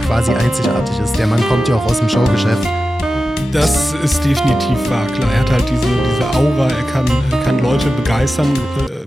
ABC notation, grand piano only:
X:1
M:4/4
L:1/8
Q:"Swing" 1/4=162
K:Cm
V:1 name="Grand piano"
z [G,CFBd] z [G,CFBd] z4 | [F,B,EAc] z2 [G,CFBd]3 z2 | z3 [B,EAdf] z4 | [G,CFBd]4- [G,CFBd] z3 |
[F,B,EAc]4- [F,B,EAc] z3 | [=E,=A,DG=B] [F,_B,F_Ac]4 z3 |]